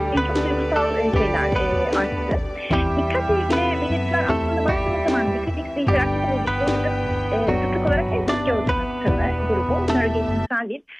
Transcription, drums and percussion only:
0.35 snare loud
1.14 kick medium
1.14 floor tom medium
1.52 kick medium
1.72 floor tom medium
1.93 snare loud
2.12 floor tom medium
2.31 kick loud
2.31 floor tom medium
2.71 kick loud
2.71 floor tom loud
3.50 snare loud
4.29 floor tom medium
4.68 kick loud
4.88 floor tom medium
5.08 snare loud
5.27 floor tom medium
5.47 floor tom medium
5.87 floor tom loud
6.68 snare loud
7.06 floor tom medium
7.47 floor tom medium
7.87 kick medium
8.08 floor tom medium
8.28 snare loud
8.47 floor tom medium
8.66 kick medium
8.66 floor tom medium
9.07 kick loud
9.07 floor tom loud
9.88 snare loud

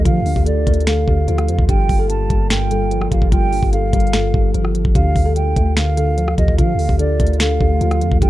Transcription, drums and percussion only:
0.05 kick loud
0.05 closed hi-hat medium
0.26 open hi-hat medium
0.36 kick loud
0.46 closed hi-hat medium
0.67 kick loud
0.67 closed hi-hat medium
0.74 closed hi-hat medium
0.80 closed hi-hat soft
0.87 finger snap loud
0.87 snare loud
0.87 closed hi-hat medium
1.08 kick loud
1.28 closed hi-hat medium
1.38 cross-stick loud
1.38 closed hi-hat soft
1.48 closed hi-hat medium
1.59 kick loud
1.69 kick loud
1.69 closed hi-hat medium
1.89 kick medium
1.89 open hi-hat medium
2.10 closed hi-hat medium
2.30 kick loud
2.30 closed hi-hat medium
2.50 finger snap loud
2.50 snare loud
2.50 closed hi-hat medium
2.71 closed hi-hat medium
2.91 closed hi-hat medium
3.01 cross-stick loud
3.12 kick medium
3.12 closed hi-hat medium
3.22 kick loud
3.32 kick loud
3.32 closed hi-hat medium
3.53 open hi-hat medium
3.63 kick loud
3.73 closed hi-hat medium
3.93 kick loud
3.93 closed hi-hat medium
4.00 closed hi-hat medium
4.07 closed hi-hat soft
4.13 finger snap loud
4.13 snare loud
4.13 closed hi-hat medium
4.34 kick loud
4.54 closed hi-hat medium
4.65 cross-stick medium
4.75 closed hi-hat medium
4.85 kick loud
4.95 kick loud
4.95 closed hi-hat medium
5.16 kick medium
5.16 open hi-hat medium
5.36 closed hi-hat medium
5.56 kick loud
5.56 closed hi-hat medium
5.77 finger snap loud
5.77 snare loud
5.77 closed hi-hat medium
5.97 closed hi-hat medium
6.18 closed hi-hat medium
6.28 cross-stick loud
6.38 kick medium
6.38 closed hi-hat medium
6.48 kick loud
6.58 kick loud
6.58 closed hi-hat medium
6.79 open hi-hat medium
6.89 kick loud
6.99 closed hi-hat medium
7.20 kick loud
7.20 closed hi-hat medium
7.27 closed hi-hat medium
7.33 closed hi-hat soft
7.40 finger snap loud
7.40 snare loud
7.40 closed hi-hat medium
7.61 kick loud
7.81 closed hi-hat medium
7.91 cross-stick loud
7.91 closed hi-hat soft
8.01 closed hi-hat medium
8.12 kick loud
8.22 kick loud
8.22 closed hi-hat medium

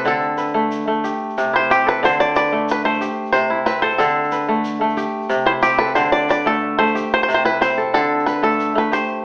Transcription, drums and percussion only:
0.05 shaker soft
0.21 shaker soft
0.38 shaker soft
0.72 shaker medium
1.04 shaker medium
1.30 shaker soft
1.38 shaker medium
1.71 shaker medium
1.96 shaker soft
2.04 shaker medium
2.27 shaker soft
2.35 shaker medium
2.69 shaker medium
2.94 shaker soft
3.02 shaker medium
3.26 shaker soft
3.34 shaker medium
3.66 shaker medium
3.82 shaker soft
3.91 shaker soft
3.99 shaker medium
4.24 shaker soft
4.32 shaker medium
4.64 shaker medium
4.89 shaker soft
4.97 shaker medium
5.22 shaker soft
5.30 shaker medium
5.63 shaker medium
5.79 shaker soft
5.87 shaker soft
5.95 shaker medium
6.20 shaker soft
6.29 shaker medium
6.87 shaker soft
6.96 shaker medium
7.21 shaker soft
7.29 shaker medium
7.62 shaker medium
7.78 shaker soft
7.95 shaker medium
8.19 shaker soft
8.27 shaker medium
8.52 shaker soft
8.60 shaker medium
8.93 shaker medium

